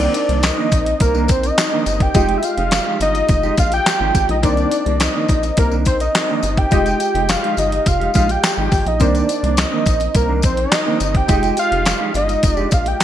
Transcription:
Already playing: D#3 A#3 C4 D4 D#4 A#4 C5 D5
0.00 closed hi-hat, tambourine
0.14 muted clean electric guitar stroke, closed hi-hat, tambourine
0.29 C2 D#3 A#3 D4, closed hi-hat
0.43 D#5, muted clean electric guitar stroke, snare, clap, closed hi-hat, tambourine
0.57 D#3 A#3 D4
0.71 A#1, muted clean electric guitar stroke, kick, closed hi-hat, tambourine
0.86 muted clean electric guitar stroke, closed hi-hat
1.00 C2 A#4, muted clean electric guitar stroke, kick, closed hi-hat, tambourine
1.14 D#3 A#3 D4, tambourine
1.28 A#1 C5, muted clean electric guitar stroke, kick, closed hi-hat, tambourine
1.43 D#5, muted clean electric guitar stroke, closed hi-hat, tambourine
1.58 muted clean electric guitar stroke, snare, clap, closed hi-hat, tambourine
1.72 D#3 A#3 D4
1.86 G1, closed hi-hat, tambourine
2.00 G5, muted clean electric guitar stroke, kick, closed hi-hat
2.14 F1 G#3 D#4 F4 G4 D#5, kick, closed hi-hat, tambourine
2.29 closed hi-hat
2.38 E5
2.43 F5, muted clean electric guitar stroke, closed hi-hat, tambourine
2.57 F1 G#3 D#4 G4, closed hi-hat
2.71 muted clean electric guitar stroke, snare, clap, closed hi-hat, tambourine
2.86 G#3 D#4 G4
3.00 G1 D#5, muted clean electric guitar stroke, closed hi-hat, tambourine
3.15 muted clean electric guitar stroke, closed hi-hat, tambourine
3.29 F1, muted clean electric guitar stroke, kick, closed hi-hat, tambourine
3.43 G#3 D#4 G4, tambourine
3.57 A#1 F5, muted clean electric guitar stroke, kick, closed hi-hat, tambourine
3.72 G5, muted clean electric guitar stroke, closed hi-hat, tambourine
3.86 snare, clap, closed hi-hat, tambourine
4.00 G#1 G#3 D#4 G4
4.15 G#1, muted clean electric guitar stroke, kick, closed hi-hat, tambourine
4.29 A#1 D#5, muted clean electric guitar stroke, closed hi-hat
4.42 C2 D#3 A#3 C4 D4 D#4 A#4 C5 D5, kick, closed hi-hat, tambourine
4.57 closed hi-hat, tambourine
4.71 closed hi-hat, tambourine
4.85 C2 D#3 A#3 D4, closed hi-hat
5.00 D#5, snare, clap, closed hi-hat, tambourine
5.14 D#3 A#3 D4
5.28 A#1, kick, closed hi-hat, tambourine
5.43 muted clean electric guitar stroke, closed hi-hat, tambourine
5.57 C2 A#4, kick, closed hi-hat, tambourine
5.71 D#3 A#3 D4, tambourine
5.85 A#1 C5, kick, closed hi-hat, tambourine
6.00 D#5, muted clean electric guitar stroke, closed hi-hat, tambourine
6.15 muted clean electric guitar stroke, snare, clap, closed hi-hat, tambourine
6.29 D#3 A#3 D4
6.43 G1, closed hi-hat, tambourine
6.57 G5, muted clean electric guitar stroke, kick, closed hi-hat
6.71 F1 G3 G#3 D#4 F4 G4 D#5 G5, kick, closed hi-hat, tambourine
6.77 G#3
6.86 closed hi-hat, tambourine
7.00 muted clean electric guitar stroke, closed hi-hat, tambourine
7.14 F1 G#3 D#4 G4, closed hi-hat
7.29 F5, snare, clap, closed hi-hat, tambourine
7.43 G#3 D#4 G4, closed hi-hat
7.57 G1 D#5, muted clean electric guitar stroke, closed hi-hat, tambourine
7.72 muted clean electric guitar stroke, closed hi-hat
7.86 F1 F5, muted clean electric guitar stroke, kick, closed hi-hat, tambourine
8.00 G#3 D#4 G4, closed hi-hat
8.14 A#1 G#3 D#4 G4 F5, kick, closed hi-hat, tambourine
8.29 G5, muted clean electric guitar stroke, closed hi-hat, tambourine
8.43 muted clean electric guitar stroke, snare, clap, closed hi-hat, tambourine
8.58 G#1 G#3 D#4 G4
8.72 G#1, kick, open hi-hat, tambourine
8.86 A#1 D#5, muted clean electric guitar stroke, closed hi-hat
9.00 C2 D#3 A#3 C4 D4 D#4 A#4 C5 D5, kick, closed hi-hat, tambourine
9.15 closed hi-hat, tambourine
9.29 muted clean electric guitar stroke, closed hi-hat, tambourine
9.43 C2 D#3 A#3 D4, closed hi-hat
9.57 D#5, snare, clap, closed hi-hat, tambourine
9.72 D#3 A#3 D4
9.86 A#1, muted clean electric guitar stroke, kick, closed hi-hat, tambourine
10.00 muted clean electric guitar stroke, closed hi-hat, tambourine
10.14 C2 A#4, muted clean electric guitar stroke, kick, closed hi-hat, tambourine
10.29 D#3 A#3 D4
10.42 A#1 C5, kick, closed hi-hat, tambourine
10.57 D#5, muted clean electric guitar stroke, closed hi-hat
10.72 muted clean electric guitar stroke, snare, clap, closed hi-hat, tambourine
10.86 D#3 A#3 D4
11.00 G1, muted clean electric guitar stroke, closed hi-hat, tambourine
11.14 G5, muted clean electric guitar stroke, kick, closed hi-hat
11.28 F1 G#3 D#4 F4 G4 D#5, kick, closed hi-hat, tambourine
11.43 closed hi-hat, tambourine
11.57 F5, muted clean electric guitar stroke, closed hi-hat, tambourine
11.71 F1 G#3 D#4 G4, closed hi-hat
11.86 snare, clap, closed hi-hat, tambourine
12.00 G#3 D#4 G4
12.14 G1 D#5, muted clean electric guitar stroke, closed hi-hat, tambourine
12.28 muted clean electric guitar stroke, closed hi-hat, tambourine
12.43 F1, muted clean electric guitar stroke, kick, closed hi-hat, tambourine
12.54 D#4 G4 D5, tambourine
12.59 G#3
12.71 A#1 F5, kick, closed hi-hat, tambourine
12.86 G5, muted clean electric guitar stroke, closed hi-hat
13.00 muted clean electric guitar stroke

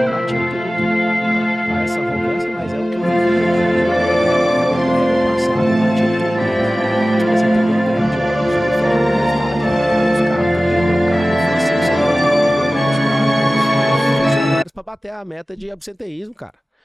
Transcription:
Already playing: C3 G3 A#3 C4 E4 A#4 C5
0.07 F3 E5
0.16 C4 F4
0.24 F4 A4
0.28 F1 F2 A3 A4 C5 F5
0.74 F1 F2 A3 F4 C5
1.19 F1 F2 A3 F4 C5
1.65 F1 F2 A3 F4 C5
2.08 F1 F2 A3 F4 C5
2.54 F1 F2 A3 F4 C5
3.00 F1 F2 F3 A3 C4 F4 A4 F5 A6
3.25 F4
3.47 D3 A4
3.70 C5
3.89 E3 A3 D4 D5 D6
3.93 C4 F5
4.14 A5
4.34 F3 C6
4.55 A5
4.72 F3 G3 C4 D4 F4 C5 C6 A6
4.76 F5
4.95 C5
5.14 C4 A4
5.36 F4
5.53 A1 A2 F3 A3 A4 A5 A6
5.58 C4 F4
5.77 C4
5.97 C4 F4
6.18 A4
6.36 E3 G3 C4 E4 G4 C5 G5
6.60 F5
6.79 A5
7.00 F5
7.17 F3 A3 D4 F4 C5 F5 A6
7.39 A4
7.58 C4 F4
7.79 C4
7.95 D2 D3 F3 A3 D4 F4 D5 A6
8.19 D4
8.41 F4
8.64 A4
8.81 D3 G3 A#3 A#4 D5 A#5
8.86 F4
9.05 F5
9.22 G3 A5
9.41 F5
9.60 F3 A3 D4 A4 D5 A5 A6
9.79 A4
9.99 A#3 F4
10.17 D4
10.34 F1 F2 D3 F3 A3 F4 F5 A6
10.38 D4
10.54 D4
10.71 D3 A4
10.92 D4
11.10 D3 E3 D4 E4 F4 D5 E5
11.31 A5
11.52 G3 D5
11.74 A5
11.94 D3 F3 A3 C4 D4 D5 D6 A6
12.15 A4
12.34 D4
12.52 A3
12.71 C#2 C#3 E3 A3 C#4 E4 C#5 C#6 A6
12.91 A3
13.09 E3 E4
13.28 A4
13.48 A3 E4 A4
13.67 E5
13.86 A#3 A5
14.04 E5
14.24 E3 A3 C#4 E4 A4 E5 E6 A6
14.44 E4

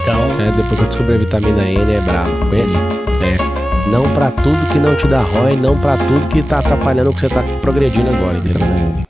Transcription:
Already playing: C#5
0.12 C#2 C#4 F4 A#4, high conga, short guiro
0.29 F4, short guiro
0.45 A#1 F4, high conga, long guiro
0.77 C#4 F4 G#4 A#4, high conga, short guiro
0.94 A#4, short guiro
1.10 F2, high conga, low conga, long guiro
1.43 C#2 C#4 F4 A#4, high conga, short guiro
1.60 short guiro
1.76 C#2 F4, bombo low, bombo rim, high conga, long guiro
1.94 F4
2.08 C#4 F4 G#4 A#4, bombo rim, high conga, short guiro
2.24 G#4, bombo rim, high conga, short guiro
2.41 G#1, bombo low, bombo rim, high conga, low conga, long guiro
2.58 G#4, high conga
2.74 F2 C#4 F4 G#4, bombo rim, high conga, short guiro
2.90 bombo rim, short guiro
3.07 C#2 G#4, bombo low, bombo rim, high conga, low conga, long guiro
3.23 C5
3.39 C#4 F4 G#4 C#5, bombo rim, high conga, short guiro
3.56 C#5, bombo rim, short guiro
3.72 G#1, bombo low, bombo rim, high conga, low conga, long guiro
3.89 high conga
4.04 F2 C#4 F4 G#4, bombo rim, high conga, short guiro
4.21 bombo rim, short guiro
4.37 F2 F4, bombo low, bombo rim, high conga, long guiro
4.54 F4
4.69 C4 F4 G#4, bombo rim, high conga, short guiro
4.86 A#4, bombo rim, short guiro
5.02 C2, bombo low, bombo rim, high conga, low conga, long guiro
5.18 G#4
5.35 G#2 C4 F4 G#4, bombo rim, high conga, short guiro
5.51 F4, bombo rim, short guiro
5.67 F2, bombo low, bombo rim, high conga, low conga, long guiro
6.00 C4 F4 G#4, bombo rim, high conga, short guiro
6.16 bombo rim, high conga, short guiro
6.32 C2, bombo low, bombo rim, high conga, low conga, long guiro
6.49 C2 D#5
6.65 D#2 C4 F4 A#4 F5, bombo low, bombo rim, high conga, short guiro
6.81 F2 G#5, bombo rim, short guiro
6.98 F2, high conga, long guiro
7.30 C2 C4 F4 G#4 C5, high conga, short guiro
7.46 G#4, short guiro
7.63 C2 F4, high conga, low conga, long guiro
7.80 C4
7.95 C2 C4 D#4 F4 G4, high conga, short guiro
8.11 C4, short guiro
8.28 F2, high conga, long guiro
8.60 C2 C4 F4 G#4, high conga, short guiro
8.76 short guiro
8.93 C2, high conga, low conga, long guiro

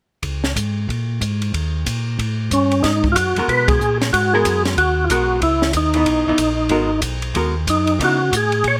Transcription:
0.22 C#2, kick, ride
0.44 snare
0.56 G#2, kick, hi-hat pedal, ride
0.89 A#2, kick, ride
1.21 G#2, kick, hi-hat pedal, ride
1.42 ride
1.54 D#2, kick, ride
1.86 A#2, kick, hi-hat pedal, ride
2.19 A2, kick, ride
2.51 G2 C#4, kick, hi-hat pedal, ride
2.71 ride
2.83 G#2 D#4, kick, snare, ride
3.04 kick
3.12 F#2 F4 F#4, kick, hi-hat pedal, ride
3.35 F#2 G#3 B3 F#4 A#4, ride
3.48 B2 B4, kick, ride
3.68 G#4, kick, ride
3.80 A#2, hi-hat pedal
4.01 snare, ride
4.13 G#2 F#4, kick, ride
4.34 G#3 B3 F#4 G#4 A#4
4.45 F#2, kick, hi-hat pedal, ride
4.65 snare, ride
4.77 D#2 F#4, kick, ride
5.04 F4
5.10 B1 G#3 B3 F#4 A#4, kick, hi-hat pedal, ride
5.42 C#2 E4, kick, ride
5.62 snare
5.73 D#2 D#4, kick, hi-hat pedal, ride
5.94 E3 B3 D#4, ride
6.06 B1, kick, ride
6.27 B1 E3 B3 D#4
6.38 A#1, kick, hi-hat pedal, ride
6.69 G#1 G#3 B3 F#4 A#4, kick, ride
7.02 B1, kick, hi-hat pedal, ride
7.22 ride
7.34 D#2 G#3 B3 F#4 A#4, kick, ride
7.67 F#2 D#4, kick, hi-hat pedal, ride
7.87 ride
8.00 C#3 E3 B3 D#4, kick, ride
8.04 F#4
8.32 A2, kick, hi-hat pedal, ride
8.37 G#4
8.52 ride
8.64 A#2 C#5, kick, ride

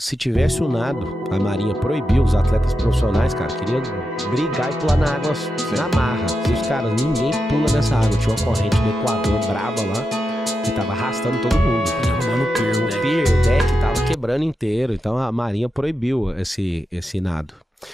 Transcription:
0.35 E1 E3 F#4 B4 B5, shaker
0.52 D#4
0.70 F#4, shaker
0.87 D#4, shaker
1.05 G#3, shaker
1.22 F#4
1.39 B3, shaker
1.57 D#4, shaker
1.74 E3 F#4, shaker
1.92 D#4
2.09 E1 F#4, shaker
2.26 D#4, shaker
2.44 G#3, shaker
2.61 F#4
2.79 B1 B3, shaker
2.96 D#4, shaker
3.13 E1 E3 F#4, shaker
3.31 D#4
3.48 F#4, shaker
3.65 D#4, shaker
3.83 G#3, shaker
4.00 F#4
4.18 B3, shaker
4.35 D#4, shaker
4.53 E3 F#4, shaker
4.63 shaker
4.70 D#4, shaker
4.80 shaker
4.87 E1 F#4, shaker
5.05 D#4, shaker
5.22 G#3, shaker
5.40 F#4
5.57 B3, shaker
5.75 D#4, shaker
5.93 A1 A3 G#4, kick, shaker
6.10 E4
6.28 G#4, shaker
6.45 E4, kick
6.62 C#4, shaker
6.80 G#4
6.97 C#4, shaker
7.15 E4, shaker
7.32 A3 G#4, shaker
7.49 E4
7.67 A1 G#4, shaker
7.84 E4, shaker
8.01 C#4, shaker
8.12 shaker
8.19 G#4, shaker
8.29 shaker
8.36 E1 C#4, shaker
8.54 E4, shaker
8.72 A1 A3 G#4, kick, shaker
8.89 E4
9.07 G#4, shaker
9.24 E4, kick, shaker
9.41 C#4, shaker
9.59 G#4
9.76 C#4, shaker
9.94 E4, shaker
10.11 A3 G#4, shaker
10.29 E4
10.46 G#4, shaker
10.63 E4, shaker
10.81 C#4 E4
10.98 G#4
11.16 C#4
11.33 E4
11.51 E1 E3 B4 C#5 B5, kick, shaker
11.86 D#4, shaker
12.03 kick, shaker
12.20 F#4 B4, shaker
12.55 B3, cross-stick, shaker
12.74 shaker
12.91 D#4 B4, shaker
13.25 E1 F#4, shaker
13.43 shaker
13.60 D#4 G#4, cross-stick, shaker
13.95 B1 B3, shaker

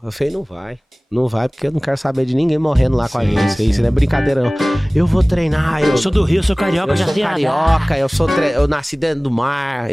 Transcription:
0.29 closed hi-hat
0.91 closed hi-hat
1.53 closed hi-hat
2.14 closed hi-hat
2.75 A1, kick, closed hi-hat
3.05 closed hi-hat
3.22 G1
3.36 D4 G4 D5, snare, closed hi-hat
3.66 muted fingered electric bass stroke, kick, closed hi-hat
3.83 C2, closed hi-hat
3.98 A1, kick, closed hi-hat
4.13 D4 G4 D5
4.29 closed hi-hat
4.44 D4 G4 D5
4.59 D4 G4 C5, snare, closed hi-hat
4.74 G1
4.90 G1, closed hi-hat
5.06 G#1
5.21 A1, kick, closed hi-hat
5.51 D2, closed hi-hat
5.81 D4 G4 C5, snare, closed hi-hat
6.13 E2, kick, closed hi-hat
6.44 kick, closed hi-hat
6.58 D4 G4 C5
6.74 muted fingered electric bass stroke, closed hi-hat
6.89 G2 D4 G4 C5
7.05 snare, closed hi-hat
7.36 closed hi-hat
7.66 A1, kick, closed hi-hat
7.98 closed hi-hat
8.12 G1, closed hi-hat
8.27 D4 G4 D5, snare, closed hi-hat
8.58 muted fingered electric bass stroke, kick, closed hi-hat

